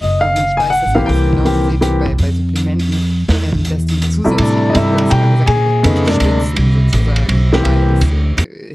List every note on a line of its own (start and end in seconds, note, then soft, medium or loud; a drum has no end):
0.00 0.81 F#1 medium
0.00 0.23 D#5 medium
0.21 0.56 F5 medium
0.36 closed hi-hat soft
0.57 0.70 G#5 medium
0.57 open hi-hat soft
0.70 0.93 F#5 medium
0.70 open hi-hat soft
0.85 0.96 G#1 medium
0.95 1.08 A#1 medium
0.95 1.43 E3 medium
0.95 1.43 A#3 medium
0.95 1.43 C4 medium
0.95 1.43 G4 medium
0.95 1.07 F5 medium
1.06 2.14 C2 medium
1.06 2.00 G5 medium
1.06 open hi-hat soft
1.33 kick soft
1.45 1.67 E3 medium
1.45 1.67 A#3 medium
1.45 1.67 C4 medium
1.45 1.68 G4 medium
1.45 open hi-hat soft
1.81 2.03 E3 medium
1.81 2.03 A#3 soft
1.81 2.03 C4 soft
1.81 2.03 G4 medium
1.81 closed hi-hat soft
2.06 kick medium
2.18 3.24 F2 medium
2.18 open hi-hat soft
2.56 closed hi-hat soft
2.79 open hi-hat soft
2.92 open hi-hat soft
3.28 4.21 E2 medium
3.28 snare soft
3.28 open hi-hat soft
3.53 kick soft
3.65 closed hi-hat soft
3.88 open hi-hat soft
4.02 closed hi-hat soft
4.24 4.71 C3 medium
4.24 4.72 G3 soft
4.24 4.72 A3 medium
4.24 4.72 E4 medium
4.24 muted upright bass stroke soft
4.38 4.74 A2 medium
4.38 4.68 D4 medium
4.38 4.72 D5 medium
4.38 ride medium
4.70 5.29 C3 medium
4.70 4.74 D#5 medium
4.74 5.10 G2 medium
4.74 5.29 G3 medium
4.74 5.30 A3 medium
4.74 5.30 E4 medium
4.74 5.13 E5 medium
4.74 hi-hat pedal soft
4.74 ride medium
4.98 ride soft
5.10 5.46 B2 medium
5.10 5.45 G4 medium
5.10 5.44 G5 medium
5.10 ride medium
5.46 5.82 A#2 medium
5.46 6.03 G#4 medium
5.46 6.03 G#5 medium
5.46 ride medium
5.83 6.19 F2 medium
5.83 6.04 C#3 medium
5.83 6.05 A3 medium
5.83 6.05 B3 medium
5.83 6.05 D#4 medium
5.83 hi-hat pedal medium
5.83 ride medium
6.07 6.39 C3 medium
6.07 6.39 G#3 medium
6.07 6.39 A#3 medium
6.07 6.39 D4 medium
6.07 ride soft
6.20 6.55 D2 medium
6.20 hi-hat pedal medium
6.20 ride medium
6.56 6.92 C2 medium
6.56 ride medium
6.93 7.28 A1 medium
6.93 hi-hat pedal medium
6.93 ride medium
7.16 ride soft
7.28 7.64 B1 medium
7.28 ride medium
7.53 7.99 E3 medium
7.53 7.99 A#3 medium
7.53 8.00 C4 medium
7.53 8.00 G4 medium
7.53 snare soft
7.64 8.00 C2 medium
7.64 ride medium
8.01 8.36 D2 medium
8.01 ride medium
8.37 8.44 E2 medium
8.37 hi-hat pedal medium
8.37 ride medium